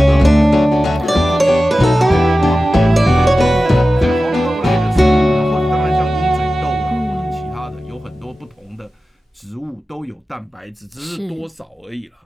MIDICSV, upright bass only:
0, 0, Header, 1, 2, 480
1, 0, Start_track
1, 0, Key_signature, 2, "major"
1, 0, Tempo, 316456
1, 325, Time_signature, 3, 2, 24, 8
1, 16002, End_track
2, 0, Start_track
2, 0, Title_t, "Upright bass"
2, 0, Program_c, 0, 32
2, 0, Note_on_c, 0, 37, 81
2, 249, Note_off_c, 0, 37, 0
2, 319, Note_on_c, 0, 38, 96
2, 1471, Note_off_c, 0, 38, 0
2, 1750, Note_on_c, 0, 40, 86
2, 2521, Note_off_c, 0, 40, 0
2, 2705, Note_on_c, 0, 35, 78
2, 3095, Note_off_c, 0, 35, 0
2, 3186, Note_on_c, 0, 40, 79
2, 3959, Note_off_c, 0, 40, 0
2, 4163, Note_on_c, 0, 33, 89
2, 4545, Note_off_c, 0, 33, 0
2, 4643, Note_on_c, 0, 28, 80
2, 5410, Note_off_c, 0, 28, 0
2, 5610, Note_on_c, 0, 35, 82
2, 5989, Note_off_c, 0, 35, 0
2, 6085, Note_on_c, 0, 40, 76
2, 6851, Note_off_c, 0, 40, 0
2, 7036, Note_on_c, 0, 33, 74
2, 7422, Note_off_c, 0, 33, 0
2, 7514, Note_on_c, 0, 38, 73
2, 12613, Note_off_c, 0, 38, 0
2, 16002, End_track
0, 0, End_of_file